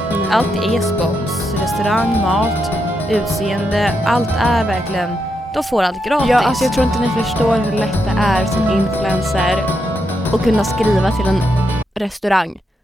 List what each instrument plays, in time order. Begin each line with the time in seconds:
Already playing: upright bass E2, nylon-string guitar G#2 B3 E4 G#4, cavaquinho E5, flute E5
0.00 cavaquinho B4 C#5
0.10 cavaquinho E4 B4 C#5 E5, pandeiro
0.24 cavaquinho B4 C#5 E5, pandeiro
0.40 upright bass F#2, nylon-string guitar F#3 A#3 E4 G#4, cavaquinho F#4 A#4 C#5 E5, pandeiro
0.56 cavaquinho A#4 C#5 E5, pandeiro
0.69 nylon-string guitar A#3 E4 G#4, muted cavaquinho stroke, pandeiro
0.82 cavaquinho A#4 C#5 E5, pandeiro
0.98 upright bass F#2, nylon-string guitar C#3, pandeiro
1.13 cavaquinho A#4 C#5 E5, pandeiro
1.26 nylon-string guitar A#3 E4 G#4, cavaquinho F#4 A#4 C#5 E5, pandeiro
1.40 upright bass C#2, pandeiro
1.56 upright bass G#2, nylon-string guitar G#2 F3 C4 D#4, cavaquinho D#4 G#4 C5 F5, flute G#5, pandeiro
1.72 nylon-string guitar F3 C4 D#4, cavaquinho G#4 C5 F5, pandeiro
1.84 nylon-string guitar F3 C4 D#4, muted cavaquinho stroke, pandeiro
1.97 upright bass D#2, cavaquinho G#4 C5 F5, flute G5, pandeiro
2.14 upright bass D#2, nylon-string guitar D#3 F3 C4 D#4, cavaquinho D#4 G#4 C5 F5, pandeiro
2.29 cavaquinho G#4 C5 F5, pandeiro
2.42 cavaquinho D#4 G#4 C5 F5, flute F5, pandeiro
2.56 cavaquinho G#4 C5 F5, pandeiro
2.72 upright bass D#2, nylon-string guitar G#2 F3 C4 D#4, cavaquinho D#4 G#4 C5 F5, pandeiro
2.87 cavaquinho G#4 C5 F5, pandeiro
2.99 nylon-string guitar F3 C4 D#4, flute D#5, muted cavaquinho stroke, pandeiro
3.13 cavaquinho G#4 C5 F5, pandeiro
3.30 upright bass G#2, nylon-string guitar D#3, pandeiro
3.45 cavaquinho G#4 C5 F5, pandeiro
3.56 nylon-string guitar F3 C4 D#4, cavaquinho D#4 G#4 C5, flute D5, pandeiro
3.60 cavaquinho F5
3.71 upright bass G2, pandeiro
3.86 nylon-string guitar A2 G3 C4 E4, upright bass A2, cavaquinho A4 C5 E5, flute E5, pandeiro
3.90 cavaquinho G5
4.03 nylon-string guitar G3 C4 E4, cavaquinho C5 E5 G5, pandeiro
4.13 nylon-string guitar G3 C4 E4, flute F#5, muted cavaquinho stroke, pandeiro
4.28 upright bass E2, cavaquinho C5 E5 G5, pandeiro
4.43 upright bass E2, nylon-string guitar E3 G3 C4 E4, cavaquinho A4 C5 E5 G5, flute G5, pandeiro
4.53 flute F#5
4.58 cavaquinho E5 G5, flute G5, pandeiro
4.62 cavaquinho C5
4.71 cavaquinho A4 C5, flute F#5, pandeiro
4.75 cavaquinho E5 G5
4.85 cavaquinho C5 E5 G5, flute G5, pandeiro
5.91 flute A5
6.18 upright bass D2, nylon-string guitar D3 F#3 A3 C#4, cavaquinho D4 A4 C#5 F#5, pandeiro
6.34 cavaquinho A4 C#5 F#5, pandeiro
6.47 flute B5, muted cavaquinho stroke, pandeiro
6.61 nylon-string guitar F#3 A3 C#4, flute A5, pandeiro
6.76 upright bass D2, nylon-string guitar A2, cavaquinho D4 A4 C#5 F#5, pandeiro
6.91 cavaquinho A4 C#5 F#5, pandeiro
7.03 nylon-string guitar F#3 A3 C#4, cavaquinho D4 A4 C#5 F#5, flute A5, pandeiro
7.18 cavaquinho A4 C#5 F#5, flute F#5, pandeiro
7.34 upright bass D3, nylon-string guitar D3 F#3 A3 C#4, cavaquinho D4 A4 C#5 F#5, flute E5, pandeiro
7.49 cavaquinho A4 C#5 F#5, pandeiro
7.63 flute D5, muted cavaquinho stroke, pandeiro
7.77 nylon-string guitar F#3 A3 C#4, cavaquinho A4 C#5 F#5, flute C#5, pandeiro
7.93 upright bass A1, nylon-string guitar A2, pandeiro
8.07 nylon-string guitar F#3 A3 C#4, cavaquinho A4 C#5 F#5, pandeiro
8.21 cavaquinho D4 A4 C#5 F#5, flute D5, pandeiro
8.34 upright bass C2, cavaquinho A4 C#5 F#5, flute E5, pandeiro
8.50 upright bass C#2, nylon-string guitar C#3 G3 B3 E4, cavaquinho G4 B4 C#5 E5, pandeiro
8.66 cavaquinho B4 C#5 E5, pandeiro
8.79 muted cavaquinho stroke, pandeiro
8.92 nylon-string guitar G3 B3 E4, pandeiro
9.09 upright bass C#2, nylon-string guitar C#3, cavaquinho G4 B4 C#5 E5, pandeiro
9.24 cavaquinho B4 C#5 E5, pandeiro
9.36 nylon-string guitar G3 B3 E4, cavaquinho G4 B4 C#5 E5, pandeiro
9.51 cavaquinho B4 C#5 E5, pandeiro
9.66 nylon-string guitar F#2 E3 A#3 C#4, upright bass F#2, cavaquinho E4 A#4 C#5 F#5, pandeiro
9.82 cavaquinho A#4 C#5 F#5, pandeiro
9.96 muted cavaquinho stroke, pandeiro
10.08 nylon-string guitar E3 A#3 C#4, cavaquinho A#4 C#5 F#5, pandeiro
10.25 upright bass C#2, nylon-string guitar C#3, pandeiro
10.40 nylon-string guitar E3 A#3 C#4, cavaquinho A#4 C#5 F#5, pandeiro
10.53 cavaquinho E4 A#4 C#5 F#5, flute A5, pandeiro
10.67 upright bass C#2, cavaquinho A#4 C#5 F#5, pandeiro
10.82 upright bass B1, nylon-string guitar B2 F#3 A3 D4, cavaquinho D4 A4 B4 D5, pandeiro
10.98 cavaquinho A4 B4 D5, pandeiro
11.11 flute B5, muted cavaquinho stroke, pandeiro
11.25 nylon-string guitar F#3 A3 D4, flute A5, pandeiro
11.40 upright bass B1, nylon-string guitar F#2, cavaquinho D4 A4 B4 D5, pandeiro
11.56 cavaquinho A4 B4 D5, pandeiro
11.68 nylon-string guitar F#3 A3 D4, cavaquinho D4 A4 B4 D5, flute A5, pandeiro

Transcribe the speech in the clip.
Nej. Allt är spons. Restaurang, mat, utseende, allt är verkligen, de får allt gratis. Ja, alltså jag tror inte ni förstår hur lätt det är som Mm. influencer att kunna skriva till en restaurang.